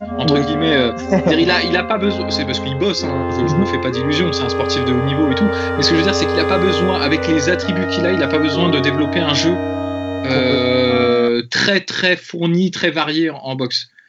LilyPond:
<<
  \new Staff \with { instrumentName = "Soprano saxophone" } { \time 4/4 \key f \phrygian \tempo 4 = 64 r8 c''4 c''8 c''8 c''4 c''8 | \key ees \minor d''1 | ees''1 | }
  \new Staff \with { instrumentName = "Alto saxophone" } { \time 4/4 \key f \phrygian r8 g'4 g'8 aes'8 aes'4 aes'8 | \key ees \minor bes'16 d''16 bes'16 d''16 bes'16 d''16 bes'16 d''16 bes'16 d''16 bes'16 d''16 bes'16 d''16 bes'16 d''16 | bes'16 ees''16 bes'16 ees''16 bes'16 ees''16 bes'16 ees''16 bes'16 ees''16 bes'16 ees''16 bes'16 ees''16 bes'16 ees''16 | }
  \new Staff \with { instrumentName = "Clarinet" } { \time 4/4 \key f \phrygian bes4 c'8 bes8 aes8 r8 f'4 | \key ees \minor aes'4. bes'8 aes'4. ces''8 | bes'4 ges'8 ees'4 r4 bes8 | }
  \new Staff \with { instrumentName = "Bass clarinet" } { \clef bass \time 4/4 \key f \phrygian e,4 e,4 f,4 f,4 | \key ees \minor f,1 | ges,2.~ ges,8 r8 | }
>>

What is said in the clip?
entre guillemets. Euh, il a, il a pas besoin. C'est parce qu'il bosse. Hein, je, ne me mm-hmm. fais pas d'illusions. C'est un sportif de haut niveau et tout. Mais ce que je veux dire, c'est qu'il a pas besoin, avec les attributs qu'il a, il a pas besoin de développer un jeu euh, très très fourni, très varié en boxe